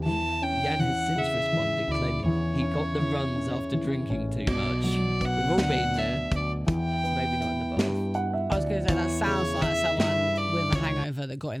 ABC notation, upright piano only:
X:1
M:6/8
L:1/16
Q:3/8=54
K:Bm
V:1 name="Upright piano"
z12 | z12 | z12 | z8 f e d2 |
z12 |]
V:2 name="Upright piano" clef=bass
E,2 C2 E,2 C,2 E,2 E2 | E,2 C2 E,2 C2 E,2 C2 | B,,2 F,2 B,2 D6 | E,2 B,2 E2 G6 |
E,2 C,2 E,2 E6 |]